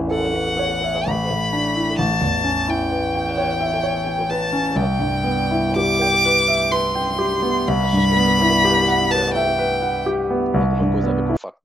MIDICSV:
0, 0, Header, 1, 3, 480
1, 0, Start_track
1, 0, Tempo, 963082
1, 535, Tempo, 917431
1, 1011, Time_signature, 3, 2, 24, 8
1, 2455, Tempo, 1008403
1, 2935, Tempo, 963082
1, 5734, End_track
2, 0, Start_track
2, 0, Title_t, "Violin"
2, 0, Program_c, 0, 40
2, 62, Note_on_c, 0, 78, 77
2, 542, Note_on_c, 0, 83, 82
2, 550, Note_off_c, 0, 78, 0
2, 1006, Note_off_c, 0, 83, 0
2, 1009, Note_on_c, 0, 81, 82
2, 1384, Note_on_c, 0, 79, 83
2, 1392, Note_off_c, 0, 81, 0
2, 2221, Note_on_c, 0, 81, 85
2, 2229, Note_off_c, 0, 79, 0
2, 2465, Note_on_c, 0, 79, 82
2, 2472, Note_off_c, 0, 81, 0
2, 2936, Note_off_c, 0, 79, 0
2, 2939, Note_on_c, 0, 86, 113
2, 3415, Note_on_c, 0, 84, 88
2, 3423, Note_off_c, 0, 86, 0
2, 3897, Note_on_c, 0, 83, 112
2, 3904, Note_off_c, 0, 84, 0
2, 4609, Note_on_c, 0, 81, 94
2, 4617, Note_off_c, 0, 83, 0
2, 4719, Note_off_c, 0, 81, 0
2, 4722, Note_on_c, 0, 79, 90
2, 5075, Note_off_c, 0, 79, 0
2, 5734, End_track
3, 0, Start_track
3, 0, Title_t, "Grand piano"
3, 0, Program_c, 1, 0
3, 0, Control_c, 1, 64, 127
3, 0, Note_on_c, 1, 33, 58
3, 0, Note_on_c, 1, 40, 44
3, 0, Note_on_c, 1, 61, 43
3, 0, Note_on_c, 1, 64, 45
3, 54, Note_on_c, 1, 69, 49
3, 123, Note_off_c, 1, 64, 0
3, 168, Note_on_c, 1, 71, 49
3, 245, Note_off_c, 1, 69, 0
3, 295, Note_on_c, 1, 73, 52
3, 367, Note_off_c, 1, 71, 0
3, 418, Note_on_c, 1, 76, 48
3, 489, Note_off_c, 1, 73, 0
3, 512, Note_off_c, 1, 33, 0
3, 533, Note_on_c, 1, 33, 59
3, 535, Note_off_c, 1, 76, 0
3, 545, Control_c, 1, 64, 0
3, 546, Note_off_c, 1, 40, 0
3, 547, Note_off_c, 1, 61, 0
3, 614, Control_c, 1, 64, 127
3, 653, Note_on_c, 1, 45, 41
3, 773, Note_on_c, 1, 62, 48
3, 842, Note_off_c, 1, 45, 0
3, 895, Note_on_c, 1, 64, 48
3, 963, Note_off_c, 1, 62, 0
3, 996, Note_off_c, 1, 33, 0
3, 1012, Note_on_c, 1, 33, 58
3, 1013, Note_off_c, 1, 64, 0
3, 1020, Control_c, 1, 64, 0
3, 1104, Control_c, 1, 64, 127
3, 1130, Note_on_c, 1, 40, 49
3, 1248, Note_on_c, 1, 61, 48
3, 1325, Note_off_c, 1, 40, 0
3, 1374, Note_on_c, 1, 64, 49
3, 1445, Note_off_c, 1, 61, 0
3, 1498, Note_on_c, 1, 71, 48
3, 1568, Note_off_c, 1, 64, 0
3, 1624, Note_on_c, 1, 79, 52
3, 1690, Note_off_c, 1, 71, 0
3, 1741, Note_on_c, 1, 73, 56
3, 1814, Note_off_c, 1, 79, 0
3, 1860, Note_on_c, 1, 76, 53
3, 1932, Note_off_c, 1, 73, 0
3, 1980, Note_on_c, 1, 73, 56
3, 2051, Note_off_c, 1, 76, 0
3, 2104, Note_on_c, 1, 79, 51
3, 2169, Note_off_c, 1, 73, 0
3, 2227, Note_on_c, 1, 71, 57
3, 2289, Note_off_c, 1, 79, 0
3, 2341, Note_on_c, 1, 61, 55
3, 2411, Note_off_c, 1, 71, 0
3, 2433, Note_off_c, 1, 33, 0
3, 2457, Note_off_c, 1, 61, 0
3, 2460, Control_c, 1, 64, 0
3, 2461, Note_on_c, 1, 36, 65
3, 2545, Control_c, 1, 64, 127
3, 2574, Note_on_c, 1, 43, 51
3, 2691, Note_on_c, 1, 59, 53
3, 2766, Note_off_c, 1, 43, 0
3, 2819, Note_on_c, 1, 64, 57
3, 2886, Note_off_c, 1, 59, 0
3, 2940, Note_on_c, 1, 67, 56
3, 3012, Note_off_c, 1, 64, 0
3, 3066, Note_on_c, 1, 79, 58
3, 3134, Note_off_c, 1, 67, 0
3, 3185, Note_on_c, 1, 71, 64
3, 3254, Note_off_c, 1, 79, 0
3, 3299, Note_on_c, 1, 76, 61
3, 3371, Note_off_c, 1, 71, 0
3, 3415, Note_on_c, 1, 71, 62
3, 3486, Note_off_c, 1, 76, 0
3, 3534, Note_on_c, 1, 79, 54
3, 3604, Note_off_c, 1, 71, 0
3, 3650, Note_on_c, 1, 67, 62
3, 3724, Note_off_c, 1, 79, 0
3, 3769, Note_on_c, 1, 59, 57
3, 3844, Note_off_c, 1, 67, 0
3, 3879, Note_off_c, 1, 36, 0
3, 3893, Note_off_c, 1, 59, 0
3, 3895, Note_on_c, 1, 36, 71
3, 3904, Control_c, 1, 64, 0
3, 4000, Control_c, 1, 64, 127
3, 4020, Note_on_c, 1, 43, 55
3, 4139, Note_on_c, 1, 59, 59
3, 4214, Note_off_c, 1, 43, 0
3, 4262, Note_on_c, 1, 64, 57
3, 4332, Note_off_c, 1, 59, 0
3, 4379, Note_on_c, 1, 67, 60
3, 4450, Note_off_c, 1, 64, 0
3, 4494, Note_on_c, 1, 78, 62
3, 4566, Note_off_c, 1, 67, 0
3, 4608, Note_on_c, 1, 71, 65
3, 4682, Note_off_c, 1, 78, 0
3, 4732, Note_on_c, 1, 76, 63
3, 4798, Note_off_c, 1, 71, 0
3, 4847, Note_on_c, 1, 71, 68
3, 4920, Note_off_c, 1, 76, 0
3, 4962, Note_on_c, 1, 78, 59
3, 5038, Note_off_c, 1, 71, 0
3, 5084, Note_on_c, 1, 67, 64
3, 5156, Note_off_c, 1, 78, 0
3, 5204, Note_on_c, 1, 59, 61
3, 5278, Note_off_c, 1, 67, 0
3, 5307, Note_off_c, 1, 36, 0
3, 5321, Note_on_c, 1, 36, 78
3, 5326, Note_off_c, 1, 59, 0
3, 5336, Control_c, 1, 64, 0
3, 5406, Control_c, 1, 64, 127
3, 5453, Note_on_c, 1, 43, 54
3, 5569, Note_on_c, 1, 59, 57
3, 5646, Note_off_c, 1, 43, 0
3, 5695, Note_on_c, 1, 64, 57
3, 5734, Note_off_c, 1, 36, 0
3, 5734, Note_off_c, 1, 59, 0
3, 5734, Note_off_c, 1, 64, 0
3, 5734, End_track
0, 0, End_of_file